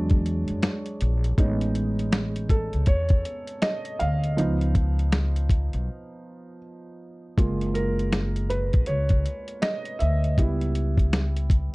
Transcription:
0.00 0.45 E2 loud
0.00 0.41 F#3 medium
0.00 0.41 G#3 soft
0.00 0.41 D4 medium
0.00 0.95 D5 medium
0.10 kick medium
0.10 closed hi-hat soft
0.26 closed hi-hat medium
0.48 0.63 F#2 medium
0.48 closed hi-hat medium
0.63 finger snap medium
0.63 snare loud
0.63 closed hi-hat medium
0.86 closed hi-hat soft
1.01 1.37 A#1 loud
1.01 closed hi-hat medium
1.24 closed hi-hat medium
1.38 2.69 A1 loud
1.38 1.91 G#3 medium
1.38 1.91 B3 medium
1.38 1.91 C#4 medium
1.38 1.91 D#4 medium
1.38 kick loud
1.38 closed hi-hat medium
1.61 closed hi-hat soft
1.75 closed hi-hat medium
1.99 closed hi-hat soft
2.12 finger snap medium
2.12 snare loud
2.12 closed hi-hat medium
2.36 closed hi-hat medium
2.49 2.89 A4 medium
2.49 kick medium
2.49 closed hi-hat medium
2.73 2.87 C#2 medium
2.73 closed hi-hat soft
2.86 3.23 E2 loud
2.86 3.65 C#5 medium
2.86 kick medium
2.86 closed hi-hat medium
3.09 kick medium
3.09 closed hi-hat soft
3.25 closed hi-hat medium
3.47 closed hi-hat medium
3.62 4.01 D#5 loud
3.62 finger snap medium
3.62 snare loud
3.62 closed hi-hat medium
3.85 closed hi-hat soft
3.99 4.36 D2 medium
3.99 6.58 F5 loud
3.99 closed hi-hat medium
4.24 closed hi-hat soft
4.37 5.70 C#2 loud
4.37 4.90 F3 medium
4.37 4.91 B3 soft
4.37 4.91 D#4 medium
4.37 closed hi-hat medium
4.61 closed hi-hat soft
4.75 kick medium
4.75 closed hi-hat medium
4.99 closed hi-hat soft
5.12 finger snap medium
5.12 snare loud
5.12 closed hi-hat medium
5.36 closed hi-hat medium
5.49 kick medium
5.49 closed hi-hat medium
5.73 5.88 B1 medium
5.73 closed hi-hat soft
7.37 8.69 F#1 loud
7.37 8.46 G#3 medium
7.37 8.47 A#3 soft
7.37 8.47 F4 medium
7.37 kick loud
7.37 closed hi-hat medium
7.61 closed hi-hat soft
7.74 8.46 A#4 medium
7.74 closed hi-hat medium
7.99 closed hi-hat soft
8.12 finger snap medium
8.12 snare loud
8.12 closed hi-hat medium
8.36 closed hi-hat soft
8.50 8.89 B4 medium
8.50 closed hi-hat medium
8.73 8.88 A#1 medium
8.73 kick medium
8.73 closed hi-hat soft
8.86 9.24 C#2 medium
8.86 9.65 C#5 medium
8.86 closed hi-hat medium
9.09 kick medium
9.09 closed hi-hat soft
9.26 closed hi-hat medium
9.48 closed hi-hat soft
9.62 10.01 D#5 loud
9.62 finger snap medium
9.62 snare loud
9.62 closed hi-hat medium
9.85 closed hi-hat soft
9.99 10.37 D2 medium
9.99 11.74 E5 medium
9.99 closed hi-hat medium
10.24 closed hi-hat soft
10.38 11.69 C#2 loud
10.38 11.46 G3 medium
10.38 11.47 B3 soft
10.38 11.47 E4 medium
10.38 kick loud
10.38 closed hi-hat medium
10.61 closed hi-hat soft
10.75 closed hi-hat medium
10.97 kick medium
10.97 closed hi-hat soft
11.13 finger snap medium
11.13 snare loud
11.13 closed hi-hat medium
11.36 closed hi-hat medium
11.50 kick medium
11.50 closed hi-hat medium

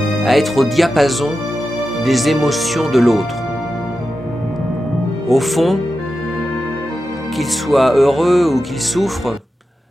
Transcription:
0.00 0.89 G#1 medium
0.00 0.89 G#2 medium
0.00 0.94 G#2 medium
0.00 0.93 D#3 medium
0.00 0.85 G3 medium
0.00 0.93 G3 medium
0.00 0.84 C4 medium
0.00 0.89 D#4 medium
0.00 0.93 D#4 medium
0.00 0.88 C5 medium
0.00 0.93 C5 medium
0.00 0.37 D#5 medium
0.00 0.85 D#5 medium
0.00 0.89 D#5 medium
0.00 0.89 D#6 loud
0.13 0.94 G4 medium
0.38 0.94 D#5 medium
0.63 0.94 C6 medium
0.86 4.78 A#1 medium
0.86 4.78 A#2 medium
0.86 4.79 A#2 medium
0.86 4.00 D4 medium
0.86 3.97 D5 medium
0.86 1.83 D5 medium
0.86 3.98 D5 medium
0.86 4.02 D6 medium
0.90 4.79 F3 medium
0.90 4.79 F4 medium
0.97 1.05 A#2 soft
1.15 1.23 A#2 soft
1.15 4.27 F3 soft
1.24 1.32 A#2 soft
1.33 1.40 A#2 soft
1.42 1.49 A#2 soft
1.42 4.00 A#3 soft
1.60 1.67 A#2 soft
1.68 1.76 A#2 soft
1.68 2.21 A#4 soft
1.77 1.84 A#2 soft
1.85 1.93 A#2 soft
1.94 2.02 A#2 soft
1.94 5.08 F4 medium
1.94 2.96 A#4 medium
2.03 2.10 A#2 medium
2.11 2.19 A#2 soft
2.20 2.27 A#2 medium
2.20 3.74 A#4 soft
2.28 2.36 A#2 medium
2.37 2.44 A#2 medium
2.45 2.52 A#2 medium
2.45 2.98 A#5 medium
2.53 2.61 A#2 medium
2.62 2.70 A#2 medium
2.71 2.78 A#2 medium
2.71 3.23 F5 medium
2.79 2.88 A#2 medium
2.89 2.97 A#2 medium
2.95 3.04 A#2 medium
2.95 4.02 F5 medium
2.99 3.48 A#5 medium
3.05 3.13 A#2 medium
3.14 3.20 A#2 medium
3.21 3.28 A#2 medium
3.21 5.08 F5 medium
3.29 3.36 A#2 medium
3.37 3.45 A#2 medium
3.46 3.53 A#2 medium
3.46 7.39 A#5 medium
3.54 3.63 A#2 medium
3.64 3.71 A#2 medium
3.72 3.80 A#2 medium
3.72 6.43 A#4 medium
3.81 3.89 A#2 medium
3.90 3.97 A#2 medium
3.98 4.07 A#2 medium
3.98 4.53 A#3 medium
3.98 5.03 D#5 medium
4.08 4.14 A#2 loud
4.15 4.23 A#2 medium
4.24 4.32 A#2 loud
4.24 4.78 F3 soft
4.33 4.40 A#2 loud
4.41 4.49 A#2 loud
4.50 4.58 A#2 loud
4.50 5.50 A#3 soft
4.59 4.67 A#2 loud
4.68 4.75 A#2 loud
4.76 4.83 A#2 loud
4.76 5.08 F3 soft
4.84 4.91 A#2 loud
4.92 5.00 A#2 loud
5.02 8.66 D#2 medium
5.02 8.67 D#2 medium
5.02 8.74 D#3 medium
5.02 5.93 G3 medium
5.02 6.00 G4 medium
5.02 5.93 A#4 medium
5.02 5.94 D#5 medium
5.51 7.35 A#3 soft
5.95 6.86 A#3 medium
5.95 6.91 F4 medium
5.95 7.80 G4 soft
5.95 8.69 C5 medium
5.99 6.45 F5 medium
6.44 8.26 A#4 soft
6.44 6.90 D#5 medium
6.88 8.74 G3 soft
6.88 7.79 A#3 medium
6.88 8.05 D#4 medium
6.88 7.33 G4 medium
6.92 7.35 G5 medium
7.36 9.37 A#3 soft
7.36 8.71 C5 medium
7.36 7.81 G5 medium
7.81 8.71 G3 medium
7.81 8.74 G4 soft
7.81 8.71 D#5 soft
8.03 8.27 D4 medium
8.26 8.72 C4 medium
8.26 9.37 A#4 soft
8.68 9.37 A#1 medium
8.68 9.37 A#2 medium
8.68 9.37 F3 medium
8.68 9.37 D4 medium
8.68 9.12 A#4 medium
8.68 9.15 A#4 medium
8.68 9.37 F5 medium
9.14 9.37 G#3 soft
9.14 9.37 A#4 medium
9.14 9.37 D5 medium

